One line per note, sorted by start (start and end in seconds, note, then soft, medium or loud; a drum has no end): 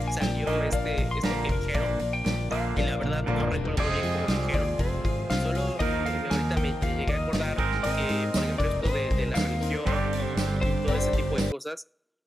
0.00 0.18 A#1 medium
0.00 0.19 A#2 medium
0.00 0.19 D3 medium
0.00 0.20 F3 soft
0.00 0.22 A#3 soft
0.00 0.22 D4 soft
0.00 0.23 A#4 soft
0.08 0.20 G#5 medium
0.20 0.43 A#1 medium
0.20 0.45 A#2 medium
0.20 0.45 D3 medium
0.20 0.47 F3 medium
0.20 0.47 A#3 medium
0.20 0.46 D4 medium
0.20 0.45 A#4 medium
0.20 0.48 G5 medium
0.20 snare medium
0.20 open hi-hat medium
0.46 0.69 A#1 medium
0.46 0.71 A#2 medium
0.46 0.72 D3 medium
0.46 0.71 F3 soft
0.46 0.71 A#3 soft
0.46 0.72 D4 soft
0.46 0.72 A#4 soft
0.46 0.72 D#5 medium
0.46 open hi-hat soft
0.72 0.94 A#1 medium
0.72 0.98 A#2 medium
0.72 0.98 D3 medium
0.72 0.98 F3 medium
0.72 0.98 A#3 medium
0.72 0.97 D4 medium
0.72 0.96 A#4 medium
0.72 1.12 F5 medium
0.72 kick medium
0.72 open hi-hat medium
0.97 1.19 A#1 medium
0.97 1.21 A#2 medium
0.97 1.22 D3 medium
0.97 1.22 F3 soft
0.97 1.22 A#3 soft
0.97 1.23 D4 soft
0.97 1.24 A#4 medium
0.97 kick medium
0.97 open hi-hat soft
1.11 1.25 C6 medium
1.23 1.46 A#1 medium
1.23 1.48 A#2 medium
1.23 1.48 D3 medium
1.23 1.49 F3 medium
1.23 1.49 A#3 medium
1.23 1.49 D4 medium
1.23 1.47 A#4 medium
1.23 1.51 A#5 medium
1.23 snare loud
1.23 open hi-hat medium
1.48 1.71 F1 medium
1.48 1.72 A#2 medium
1.48 1.73 D3 medium
1.48 1.73 F3 soft
1.48 1.74 A#3 soft
1.48 1.73 D4 soft
1.48 1.74 A#4 soft
1.48 1.77 A#4 medium
1.48 kick medium
1.48 open hi-hat soft
1.73 1.96 A#1 medium
1.73 2.00 A#2 medium
1.73 2.00 D3 medium
1.73 1.99 F3 medium
1.73 2.00 A#3 medium
1.73 1.99 D4 medium
1.73 1.98 A#4 medium
1.73 2.14 D5 medium
1.73 kick medium
1.73 open hi-hat medium
1.99 2.22 A#1 medium
1.99 2.23 A#2 medium
1.99 2.23 D3 medium
1.99 2.23 F3 soft
1.99 2.23 A#3 soft
1.99 2.24 D4 soft
1.99 2.25 A#4 soft
1.99 open hi-hat soft
2.13 2.51 G5 medium
2.24 2.47 A#1 medium
2.24 2.48 A#2 medium
2.24 2.48 D3 medium
2.24 2.50 F3 medium
2.24 2.49 A#3 medium
2.24 2.49 D4 medium
2.24 2.49 A#4 medium
2.24 snare medium
2.24 open hi-hat medium
2.50 2.73 A#1 medium
2.50 2.75 A#2 medium
2.50 2.75 D3 medium
2.50 2.75 F3 soft
2.50 2.77 A#3 soft
2.50 2.76 D4 soft
2.50 2.76 A#4 soft
2.50 3.49 F5 medium
2.50 open hi-hat soft
2.76 2.98 A#1 medium
2.76 3.02 A#2 medium
2.76 3.02 D3 medium
2.76 3.01 F3 medium
2.76 3.01 A#3 medium
2.76 3.00 D4 medium
2.76 3.00 A#4 medium
2.76 kick medium
2.76 snare soft
3.01 3.24 A#1 medium
3.01 3.25 A#2 medium
3.01 3.25 D3 medium
3.01 3.26 F3 soft
3.01 3.26 A#3 soft
3.01 3.27 D4 soft
3.01 3.27 A#4 soft
3.01 high tom medium
3.26 3.49 A#1 medium
3.26 3.51 A#2 medium
3.26 3.51 D3 medium
3.26 3.53 F3 medium
3.26 3.53 A#3 medium
3.26 3.53 D4 medium
3.26 3.52 A#4 medium
3.26 mid tom medium
3.40 mid tom medium
3.46 3.68 B3 medium
3.46 3.70 C4 medium
3.52 3.74 E1 medium
3.52 3.76 A#2 medium
3.52 3.76 D3 medium
3.52 3.77 A#3 medium
3.52 3.71 D4 medium
3.52 3.78 D4 medium
3.52 3.72 E4 medium
3.52 3.78 A#4 medium
3.52 floor tom medium
3.56 3.76 F3 soft
3.56 3.74 F4 medium
3.60 3.75 G4 medium
3.60 3.77 A4 medium
3.65 3.78 B4 medium
3.65 3.79 C5 medium
3.65 floor tom medium
3.71 3.81 D5 medium
3.71 3.83 E5 medium
3.76 3.97 F1 medium
3.76 5.79 F2 medium
3.76 5.79 C3 medium
3.76 4.03 F3 medium
3.76 5.79 G#3 medium
3.76 5.80 G#3 medium
3.76 5.79 C4 medium
3.76 4.02 C4 medium
3.76 5.78 F4 medium
3.76 4.01 F4 medium
3.76 5.78 G#4 medium
3.76 4.02 G#4 medium
3.76 4.34 D#5 medium
3.76 kick loud
3.76 crash loud
4.03 4.22 F2 medium
4.03 4.29 C4 soft
4.03 4.29 F4 soft
4.03 4.29 G#4 soft
4.03 open hi-hat medium
4.28 4.48 C2 medium
4.28 4.54 F3 medium
4.28 4.53 C4 medium
4.28 4.53 F4 medium
4.28 4.51 G#4 medium
4.28 snare loud
4.28 open hi-hat medium
4.34 4.54 D5 medium
4.52 4.73 D#2 medium
4.52 4.78 C4 soft
4.52 4.78 F4 soft
4.52 4.78 G#4 soft
4.52 4.81 D5 medium
4.52 kick medium
4.52 open hi-hat medium
4.78 4.98 F1 medium
4.78 5.04 F3 medium
4.78 5.04 C4 medium
4.78 5.03 F4 medium
4.78 5.03 G#4 medium
4.78 5.27 C5 medium
4.78 kick medium
4.78 open hi-hat medium
5.04 5.24 G#1 medium
5.04 5.29 C4 soft
5.04 5.30 F4 soft
5.04 5.30 G#4 medium
5.04 kick medium
5.04 open hi-hat soft
5.30 5.69 C2 loud
5.30 5.56 F3 medium
5.30 5.55 C4 medium
5.30 5.54 F4 medium
5.30 5.53 G#4 medium
5.30 5.66 F5 medium
5.30 snare loud
5.30 open hi-hat medium
5.54 5.79 C4 soft
5.54 5.80 F4 medium
5.54 5.80 G#4 medium
5.54 open hi-hat medium
5.79 6.18 D#2 medium
5.79 6.06 D#3 medium
5.79 6.06 F3 medium
5.79 6.05 A#3 medium
5.79 7.56 A#3 medium
5.79 7.56 D#4 medium
5.79 6.04 D#4 medium
5.79 7.56 F4 medium
5.79 7.57 A#4 medium
5.79 6.03 A#4 medium
5.79 6.06 D#5 medium
5.79 kick loud
5.79 open hi-hat medium
6.05 6.31 A#3 soft
6.05 6.31 D#4 soft
6.05 6.31 A#4 medium
6.05 6.32 F5 medium
6.05 open hi-hat medium
6.30 6.69 D#2 medium
6.30 6.57 F3 medium
6.30 6.57 A#3 medium
6.30 6.56 D#4 medium
6.30 6.55 A#4 medium
6.30 6.55 G#5 loud
6.30 snare medium
6.30 open hi-hat medium
6.56 6.81 A#3 soft
6.56 6.81 D#4 soft
6.56 6.81 A#4 medium
6.56 6.83 G5 medium
6.56 kick medium
6.56 open hi-hat medium
6.81 7.01 D#2 loud
6.81 7.07 D#3 medium
6.81 7.08 F3 medium
6.81 7.08 A#3 medium
6.81 7.08 D#4 medium
6.81 7.07 A#4 medium
6.81 7.09 F5 medium
6.81 kick medium
6.81 open hi-hat medium
7.08 7.27 D#2 medium
7.08 7.31 A#3 soft
7.08 7.32 D#4 soft
7.08 7.33 A#4 medium
7.08 7.56 D#5 medium
7.08 kick medium
7.08 open hi-hat medium
7.33 7.52 G1 medium
7.33 7.58 F3 medium
7.33 7.58 A#3 medium
7.33 7.58 D#4 medium
7.33 7.56 A#4 medium
7.33 snare loud
7.33 open hi-hat medium
7.57 7.78 G#1 medium
7.57 9.59 G#3 medium
7.57 9.84 C4 medium
7.57 7.83 C4 soft
7.57 7.83 D#4 medium
7.57 9.85 D#4 medium
7.57 9.85 G#4 medium
7.57 7.83 A#4 medium
7.57 9.84 A#4 medium
7.57 kick medium
7.57 open hi-hat soft
7.71 snare soft
7.83 8.04 G#1 medium
7.83 8.10 G#3 medium
7.83 8.10 C4 medium
7.83 8.08 D#4 medium
7.83 8.08 A#4 medium
7.83 8.58 D#5 medium
7.83 open hi-hat medium
8.09 8.29 G#2 medium
8.09 8.34 C4 soft
8.09 8.35 D#4 soft
8.09 8.34 A#4 soft
8.09 open hi-hat medium
8.34 8.54 D#2 medium
8.34 8.60 G#3 medium
8.34 8.59 C4 medium
8.34 8.58 D#4 medium
8.34 8.58 A#4 medium
8.34 snare loud
8.34 open hi-hat medium
8.34 tambourine medium
8.58 8.79 F1 medium
8.58 8.84 C4 soft
8.58 8.84 D#4 soft
8.58 8.84 A#4 soft
8.58 8.83 D5 medium
8.58 kick medium
8.58 open hi-hat medium
8.83 9.04 G#1 loud
8.83 9.10 G#3 medium
8.83 9.11 C4 medium
8.83 9.10 D#4 medium
8.83 9.09 A#4 medium
8.83 9.26 C5 medium
8.83 kick medium
8.83 open hi-hat medium
9.10 9.30 C2 medium
9.10 9.34 C4 soft
9.10 9.35 D#4 soft
9.10 9.35 A#4 medium
9.10 kick medium
9.10 open hi-hat medium
9.26 9.37 A#4 medium
9.34 9.74 D#2 loud
9.34 9.61 G#3 medium
9.34 9.61 C4 medium
9.34 9.61 D#4 medium
9.34 9.59 A#4 medium
9.34 9.70 F5 loud
9.34 snare loud
9.34 open hi-hat medium
9.34 tambourine medium
9.60 9.87 C4 soft
9.60 9.87 D#4 soft
9.60 9.86 A#4 medium
9.60 open hi-hat medium
9.86 10.24 G1 medium
9.86 10.12 G2 medium
9.86 10.12 D3 medium
9.86 10.12 G3 medium
9.86 11.52 C4 medium
9.86 10.13 C4 medium
9.86 11.52 D4 medium
9.86 10.12 D4 medium
9.86 11.52 G4 medium
9.86 10.12 G4 medium
9.86 11.52 C5 medium
9.86 10.34 D5 medium
9.86 kick loud
9.86 open hi-hat medium
10.13 10.36 G3 soft
10.13 10.38 C4 soft
10.13 10.38 D4 soft
10.13 10.38 G4 medium
10.13 open hi-hat medium
10.37 10.75 G1 medium
10.37 10.63 G3 medium
10.37 10.64 C4 medium
10.37 10.64 D4 medium
10.37 10.64 G4 medium
10.37 snare loud
10.37 open hi-hat medium
10.37 tambourine medium
10.61 10.88 G4 medium
10.61 10.87 C5 loud
10.61 kick medium
10.61 open hi-hat medium
10.66 10.87 G3 soft
10.66 10.87 C4 soft
10.66 10.87 D4 soft
10.87 11.07 G1 medium
10.87 11.13 G2 medium
10.87 11.14 D3 medium
10.87 11.13 G3 medium
10.87 11.13 C4 medium
10.87 11.13 D4 medium
10.87 11.12 G4 medium
10.87 11.41 C5 medium
10.87 kick medium
10.87 open hi-hat medium
11.13 11.32 G1 medium
11.13 11.37 G3 soft
11.13 11.38 C4 soft
11.13 11.39 D4 medium
11.13 11.39 G4 medium
11.13 kick medium
11.13 open hi-hat medium
11.38 11.52 G1 medium
11.38 11.52 G3 medium
11.38 11.52 C4 medium
11.38 11.52 D4 medium
11.38 11.52 G4 medium
11.38 11.52 A#4 medium
11.38 snare loud
11.38 open hi-hat medium
11.38 tambourine loud